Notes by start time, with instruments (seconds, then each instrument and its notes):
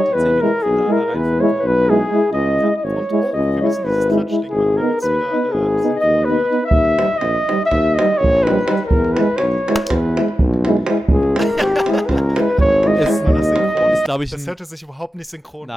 Already playing: clarinet C#5, flugelhorn C#5
0.12 tuba E2, clarinet B4, flugelhorn B4
0.40 euphonium G#3, trombone E4, clarinet A#4, flugelhorn A#4
0.63 tuba B1, flugelhorn G#4, clarinet G#4
0.87 euphonium G#3, trombone E4, clarinet A#4
0.93 flugelhorn A#4
1.08 clarinet B4
1.14 tuba E2, flugelhorn B4
1.40 euphonium G#3, trombone E4, clarinet C#5, flugelhorn C#5
1.60 clarinet B4
1.64 tuba B1, flugelhorn B4
1.87 euphonium G#3, trombone E4, clarinet G#4, flugelhorn G#4
2.11 euphonium G#3, trombone E4
2.32 tuba C#2, clarinet D#5, flugelhorn D#5
2.62 euphonium G#3, trombone E4
2.77 flugelhorn D#5, clarinet D#5
2.83 tuba G#1, clarinet C#5, flugelhorn C#5
3.11 euphonium G#3, trombone E4
3.33 tuba C#2, flugelhorn D#5, clarinet D#5
3.62 euphonium G#3, trombone E4, flugelhorn C#5
3.67 clarinet C#5
3.85 tuba G#1, flugelhorn B4
3.89 clarinet B4
4.10 euphonium G#3, trombone E4
4.31 euphonium G#3, trombone E4
4.50 tuba G#1, flugelhorn G#4
4.56 clarinet G#4
4.77 euphonium B3, flugelhorn A#4, clarinet A#4
4.82 trombone D#4
5.01 tuba D#2, clarinet B4, flugelhorn B4
5.32 euphonium B3, trombone D#4
5.49 clarinet G#4, flugelhorn G#4
5.53 tuba G#1
5.82 euphonium B3, trombone D#4
5.96 clarinet D#5
6.01 tuba D#2, flugelhorn D#5
6.22 clarinet B4, flugelhorn B4
6.28 euphonium B3, trombone D#4
6.51 euphonium B3, trombone D#4
6.65 clarinet E5, flugelhorn E5
6.71 tuba D#2, davul low
6.85 davul high
6.99 euphonium G3, trombone D#4, davul high
7.15 clarinet D#5, flugelhorn D#5
7.21 tuba A#1, davul high
7.49 euphonium G3, trombone D#4, davul high
7.66 clarinet E5, flugelhorn E5
7.71 tuba D#2, davul high, davul low
7.95 flugelhorn D#5, clarinet D#5
7.99 euphonium G3, trombone D#4, davul high
8.11 davul high
8.18 tuba A#1, flugelhorn C#5, clarinet C#5
8.24 davul low
8.37 davul high
8.43 trombone D#4, flugelhorn B4, clarinet B4, davul high
8.49 euphonium G3
8.59 davul high
8.68 euphonium G3, trombone D#4, davul high
8.80 davul high
8.87 flugelhorn A#4, clarinet A#4, davul low
8.91 tuba E2
9.04 davul high
9.12 trombone E4, flugelhorn B4
9.17 euphonium G#3, clarinet B4, davul high
9.37 flugelhorn C#5, clarinet C#5, davul high
9.41 tuba B1
9.68 euphonium G#3, trombone E4, davul high
9.84 flugelhorn B4 C#5, clarinet C#5
9.89 tuba E2, clarinet B4, davul high, davul low
10.17 euphonium G#3, trombone E4, davul high
10.28 davul high
10.39 tuba B1, davul low
10.54 davul high
10.65 euphonium G#3, trombone E4, davul high
10.77 davul high
10.87 euphonium G#3, trombone E4, davul high
10.97 davul high
11.08 tuba C#2, flugelhorn G#4, davul low
11.14 clarinet G#4
11.23 davul high
11.36 euphonium G#3, trombone E4, clarinet A#4, davul high
11.42 flugelhorn A#4
11.59 tuba G#1, clarinet G4, flugelhorn G4, davul high
11.86 euphonium G#3, trombone E4, clarinet G#4, davul high
11.91 flugelhorn G#4
12.05 clarinet B4, flugelhorn B4, davul high, davul low
12.10 tuba C#2, clarinet A#4, flugelhorn A#4
12.36 euphonium G#3, trombone E4, clarinet B4, davul high
12.40 flugelhorn B4
12.48 davul high
12.58 tuba G#1, flugelhorn C#5, clarinet C#5, davul low
12.72 davul high
12.83 euphonium G#3, trombone E4, davul high
12.87 clarinet D#5, flugelhorn D#5
12.97 davul high
13.06 euphonium G#3, trombone E4, flugelhorn C#5, davul high
13.11 clarinet C#5
13.18 davul high
13.27 tuba D#2, clarinet D#5, davul low
13.33 flugelhorn D#5
13.42 davul high
13.56 euphonium G3, trombone D#4, davul high
13.77 tuba A#1, davul high
13.93 davul high